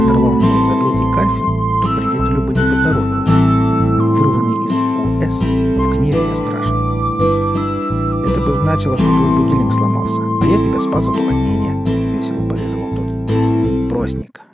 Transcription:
0.00 0.41 A3 medium
0.00 0.42 C4 medium
0.00 0.41 F#4 medium
0.00 0.43 A4 medium
0.05 0.33 C2 medium
0.05 0.44 B5 medium
0.40 0.69 A1 loud
0.40 1.83 A2 medium
0.40 3.26 E3 medium
0.40 1.83 G3 medium
0.40 1.83 C4 medium
0.40 1.84 E4 medium
0.40 1.84 A4 loud
0.40 1.87 C6 loud
0.94 1.37 A1 loud
1.48 2.05 A1 loud
1.83 2.54 G3 medium
1.83 2.54 C4 medium
1.83 2.56 E4 medium
1.83 2.56 A4 medium
1.83 2.20 E6 loud
2.19 2.48 B1 loud
2.19 2.35 E6 loud
2.55 2.84 C2 medium
2.55 3.27 G3 medium
2.55 3.27 C4 medium
2.55 3.28 E4 medium
2.55 3.27 A4 medium
2.55 2.94 F#6 loud
2.91 3.20 G1 loud
2.91 3.28 E6 loud
3.26 3.70 A1 medium
3.26 4.69 A2 medium
3.26 6.11 E3 medium
3.26 4.69 G3 medium
3.26 4.69 C4 medium
3.26 4.70 E4 medium
3.26 4.70 A4 medium
3.26 4.01 E6 loud
3.80 3.94 A1 medium
3.98 4.27 A2 loud
3.98 5.42 C6 loud
4.34 4.91 A2 medium
4.69 5.40 G3 medium
4.69 5.40 C4 medium
4.69 5.41 E4 medium
4.69 5.41 A4 medium
5.05 5.34 A1 loud
5.40 5.69 A1 medium
5.40 6.12 G3 medium
5.40 6.12 C4 medium
5.40 6.12 E4 medium
5.40 6.13 A4 medium
5.76 6.05 C2 loud
5.76 5.92 C6 medium
6.12 6.41 A1 loud
6.12 7.19 A2 medium
6.12 7.19 D3 medium
6.12 7.21 G3 medium
6.12 7.19 D4 medium
6.12 7.20 E4 loud
6.12 7.18 B4 medium
6.12 7.59 D6 loud
6.66 7.09 A1 loud
7.19 7.77 G1 medium
7.19 7.53 G3 soft
7.19 7.54 D4 medium
7.19 7.55 E4 medium
7.19 7.55 B4 medium
7.54 8.26 G3 medium
7.54 8.26 D4 medium
7.54 8.27 E4 medium
7.54 8.27 B4 medium
7.54 8.04 E6 loud
7.90 8.19 A1 medium
8.04 8.13 E6 medium
8.12 8.64 D6 loud
8.26 8.55 B1 loud
8.26 8.98 G3 medium
8.26 8.99 D4 medium
8.26 8.99 E4 medium
8.26 8.99 B4 medium
8.62 8.91 G1 loud
8.62 8.97 D6 loud
8.97 9.41 A1 medium
8.97 10.41 A2 medium
8.97 11.85 E3 medium
8.97 10.41 G3 medium
8.97 10.41 C4 medium
8.97 10.42 E4 medium
8.97 10.43 A4 medium
8.97 10.80 C6 medium
9.52 9.66 A1 medium
9.69 9.98 A2 medium
10.05 10.34 A2 loud
10.41 10.70 A1 loud
10.41 11.13 G3 medium
10.41 11.14 C4 medium
10.41 11.14 E4 medium
10.41 11.15 A4 medium
10.77 10.89 D6 medium
10.77 muted picked electric bass stroke medium
10.87 10.97 C6 medium
10.95 11.09 A1 medium
10.95 11.07 B5 medium
11.06 11.14 C6 medium
11.13 11.86 G3 medium
11.13 11.86 C4 medium
11.13 11.86 E4 medium
11.13 11.86 A4 medium
11.30 11.45 C2 medium
11.48 11.63 F#1 medium
11.66 11.81 G1 medium
11.85 12.14 A1 medium
11.85 12.57 A2 medium
11.85 12.57 E3 medium
11.85 12.55 G3 medium
11.85 12.56 C4 medium
11.85 12.56 E4 medium
11.85 12.58 A4 medium
12.38 12.81 A1 medium
12.56 13.28 G3 medium
12.56 13.28 C4 medium
12.56 13.28 E4 medium
12.56 13.29 A4 medium
12.92 13.49 A1 medium
13.28 13.64 A2 medium
13.28 13.64 E3 medium
13.28 13.64 G3 medium
13.28 13.63 C4 medium
13.28 13.62 E4 medium
13.28 13.62 A4 medium
13.63 13.92 B1 medium
13.63 14.22 G3 soft
13.63 14.22 C4 soft
13.63 14.22 E4 soft
13.63 14.22 A4 soft
13.99 14.22 C2 medium

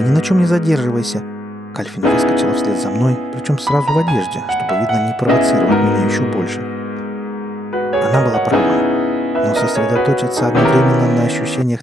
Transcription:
0.00 0.43 G#2 medium
0.00 0.43 B3 medium
0.00 0.44 D#4 medium
0.00 0.44 F#4 medium
0.00 0.45 A#4 medium
2.03 3.34 C#3 medium
2.03 3.34 B3 medium
2.03 3.35 D#4 medium
2.03 3.35 E4 medium
2.03 3.36 G#4 medium
3.67 3.86 B5 medium
3.88 4.06 A#5 medium
4.08 4.45 G#5 medium
4.49 4.67 F#5 medium
4.69 4.87 E5 medium
4.89 5.27 F#5 medium
5.27 5.59 C#3 medium
5.27 5.59 B3 medium
5.27 5.60 E4 medium
5.27 5.61 G#4 medium
5.27 5.60 D#5 medium
5.27 5.67 E5 medium
5.68 6.92 G#2 medium
5.68 6.92 B3 medium
5.68 6.93 D#4 medium
5.68 6.93 F#4 medium
5.68 6.94 A#4 medium
7.73 7.92 F#4 soft
7.73 7.92 B4 medium
7.93 8.12 G#4 soft
7.93 8.12 C#5 medium
8.13 8.32 A#4 soft
8.13 8.32 D#5 medium
8.34 8.72 C#5 soft
8.34 8.72 F#5 medium
8.51 9.82 C#3 medium
8.51 9.82 B3 medium
8.51 9.34 D#4 medium
8.51 9.34 E4 medium
8.51 9.35 G#4 medium
9.35 9.54 B4 soft
9.35 9.54 E5 soft
9.56 9.75 A#4 medium
9.56 9.74 D#5 medium
9.75 9.95 G#4 soft
9.75 9.94 C#5 medium
9.96 10.34 F#4 medium
9.96 10.34 B4 medium
10.36 10.75 D#4 soft
10.36 10.57 G#4 medium
10.55 11.52 D#3 medium
10.55 11.52 B3 medium
10.55 11.53 C#4 medium
10.55 11.53 E4 medium
10.55 11.53 G4 medium
10.55 10.63 G#4 medium
10.65 11.57 A#4 medium

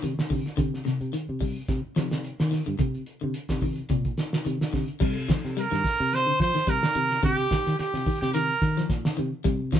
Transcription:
0.02 0.15 C3 medium
0.02 0.18 D#3 medium
0.02 closed hi-hat medium
0.18 muted fingered electric bass stroke soft
0.18 snare medium
0.30 0.42 C3 medium
0.30 0.46 D3 medium
0.30 kick medium
0.30 open hi-hat medium
0.46 snare soft
0.46 closed hi-hat soft
0.57 0.79 C3 medium
0.57 0.73 D3 loud
0.57 kick medium
0.57 closed hi-hat medium
0.74 snare soft
0.85 1.01 C3 medium
0.85 snare soft
0.85 closed hi-hat soft
1.01 1.11 C3 medium
1.01 closed hi-hat soft
1.13 1.29 D#3 medium
1.13 closed hi-hat medium
1.29 1.60 C3 medium
1.41 1.57 G3 medium
1.41 kick medium
1.41 open hi-hat medium
1.68 1.80 C3 medium
1.68 kick medium
1.68 snare soft
1.68 closed hi-hat medium
1.85 muted fingered electric bass stroke soft
1.96 2.30 C3 medium
1.96 2.12 F3 medium
1.96 snare medium
1.96 closed hi-hat soft
2.11 snare medium
2.11 closed hi-hat soft
2.24 closed hi-hat medium
2.39 2.61 D#3 medium
2.39 snare medium
2.39 closed hi-hat soft
2.51 2.60 D#3 medium
2.51 snare soft
2.51 open hi-hat medium
2.66 2.77 G2 medium
2.66 2.74 D3 medium
2.66 closed hi-hat soft
2.79 2.95 C3 medium
2.79 3.01 C3 medium
2.79 kick medium
2.79 closed hi-hat medium
2.95 closed hi-hat soft
3.06 closed hi-hat medium
3.21 3.33 C3 medium
3.21 3.37 D3 medium
3.34 closed hi-hat medium
3.49 3.81 C3 medium
3.49 kick medium
3.49 snare medium
3.49 closed hi-hat soft
3.61 3.78 D#3 medium
3.61 kick medium
3.61 open hi-hat medium
3.76 closed hi-hat soft
3.89 4.11 A#2 medium
3.89 4.06 C3 medium
3.89 kick medium
3.89 closed hi-hat medium
4.05 kick medium
4.05 closed hi-hat soft
4.17 snare medium
4.17 closed hi-hat soft
4.33 snare medium
4.33 closed hi-hat soft
4.45 4.58 C3 medium
4.45 4.61 D#3 medium
4.45 closed hi-hat medium
4.61 muted fingered electric bass stroke soft
4.61 snare medium
4.73 4.85 C3 medium
4.73 4.89 D3 medium
4.73 kick medium
4.73 snare soft
4.73 open hi-hat medium
4.88 closed hi-hat soft
5.00 5.34 C3 medium
5.00 5.16 G3 loud
5.00 kick loud
5.00 crash medium
5.29 5.44 F3 medium
5.29 kick medium
5.29 snare medium
5.29 closed hi-hat medium
5.45 5.65 C3 medium
5.45 snare soft
5.57 5.65 G3 medium
5.57 6.16 A#4 medium
5.57 closed hi-hat medium
5.71 5.82 G2 medium
5.71 5.87 D#3 medium
5.71 snare soft
5.84 kick medium
5.84 snare soft
5.84 open hi-hat medium
6.00 6.31 C3 loud
6.13 6.41 C5 loud
6.13 snare soft
6.13 closed hi-hat medium
6.26 6.42 D3 medium
6.40 6.51 F3 medium
6.40 6.71 C5 loud
6.40 kick medium
6.40 snare soft
6.40 closed hi-hat soft
6.55 6.62 D#3 medium
6.55 snare soft
6.67 6.79 C3 medium
6.67 6.83 G3 medium
6.67 7.24 A#4 loud
6.67 kick medium
6.67 snare soft
6.67 closed hi-hat medium
6.83 snare medium
6.95 7.17 C3 medium
6.95 7.11 D#3 medium
6.95 closed hi-hat medium
7.11 snare soft
7.23 7.44 C3 loud
7.23 7.39 D3 medium
7.23 7.75 G4 loud
7.23 kick medium
7.23 closed hi-hat medium
7.51 kick medium
7.51 snare medium
7.51 closed hi-hat medium
7.66 7.76 D#3 medium
7.66 snare soft
7.66 closed hi-hat soft
7.79 8.19 G4 medium
7.79 muted fingered electric bass stroke soft
7.79 snare soft
7.79 closed hi-hat medium
7.94 8.03 C3 medium
7.94 snare soft
8.06 8.22 D#3 medium
8.06 kick medium
8.06 open hi-hat medium
8.21 8.53 C3 loud
8.21 8.33 G4 medium
8.21 snare soft
8.21 closed hi-hat soft
8.34 8.50 D#3 medium
8.34 8.86 A#4 medium
8.34 closed hi-hat medium
8.62 8.83 D#3 medium
8.62 kick medium
8.62 snare soft
8.62 closed hi-hat soft
8.77 8.93 F3 medium
8.77 snare soft
8.77 closed hi-hat medium
8.89 9.01 A#2 medium
8.89 kick medium
8.89 snare soft
8.89 closed hi-hat medium
9.05 muted fingered electric bass stroke soft
9.05 snare medium
9.17 9.30 C3 medium
9.17 9.33 D#3 medium
9.17 closed hi-hat medium
9.44 9.77 C3 loud
9.44 9.60 G3 loud
9.44 kick medium
9.44 closed hi-hat medium
9.72 9.80 F3 medium
9.72 kick medium
9.72 snare medium
9.72 closed hi-hat medium

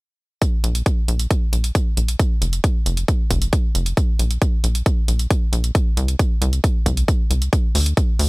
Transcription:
0.42 kick loud
0.42 closed hi-hat medium
0.64 0.83 A#1 medium
0.64 closed hi-hat medium
0.75 closed hi-hat medium
0.86 kick loud
0.86 closed hi-hat medium
1.08 1.27 A#1 medium
1.08 closed hi-hat medium
1.19 closed hi-hat medium
1.31 kick loud
1.31 closed hi-hat medium
1.53 1.71 A#1 loud
1.53 closed hi-hat medium
1.64 closed hi-hat medium
1.75 kick loud
1.75 closed hi-hat medium
1.97 2.16 A#1 medium
1.97 closed hi-hat medium
2.08 closed hi-hat medium
2.19 kick loud
2.19 closed hi-hat medium
2.42 2.60 F1 medium
2.42 closed hi-hat medium
2.53 closed hi-hat medium
2.64 kick loud
2.64 closed hi-hat medium
2.86 3.05 F1 medium
2.86 closed hi-hat medium
2.97 closed hi-hat medium
3.08 kick loud
3.08 closed hi-hat medium
3.31 3.49 F1 medium
3.31 kick medium
3.31 closed hi-hat medium
3.42 closed hi-hat medium
3.53 kick loud
3.53 closed hi-hat medium
3.75 3.94 F1 medium
3.75 closed hi-hat medium
3.86 closed hi-hat medium
3.97 kick loud
3.97 closed hi-hat medium
4.19 4.38 A#1 medium
4.19 closed hi-hat medium
4.31 closed hi-hat medium
4.42 kick loud
4.42 closed hi-hat medium
4.64 4.83 A#1 medium
4.64 closed hi-hat medium
4.75 closed hi-hat medium
4.86 kick loud
4.86 closed hi-hat medium
5.08 5.27 A#1 medium
5.08 closed hi-hat medium
5.19 closed hi-hat medium
5.31 kick loud
5.31 closed hi-hat medium
5.53 5.71 A#1 medium
5.53 closed hi-hat medium
5.64 closed hi-hat medium
5.75 kick loud
5.75 closed hi-hat medium
5.97 6.16 C2 medium
5.97 closed hi-hat medium
6.08 closed hi-hat medium
6.19 kick loud
6.19 closed hi-hat medium
6.42 6.60 C2 medium
6.42 closed hi-hat medium
6.53 closed hi-hat medium
6.64 kick loud
6.64 closed hi-hat medium
6.86 7.05 C2 medium
6.86 kick medium
6.86 closed hi-hat medium
6.97 closed hi-hat medium
7.08 kick loud
7.08 closed hi-hat medium
7.31 7.49 C2 medium
7.31 closed hi-hat medium
7.42 closed hi-hat medium
7.53 kick loud
7.53 closed hi-hat medium
7.75 7.94 D2 medium
7.75 open hi-hat loud
7.86 closed hi-hat medium
7.97 kick loud
7.97 closed hi-hat medium
8.19 8.28 D2 loud
8.19 open hi-hat loud

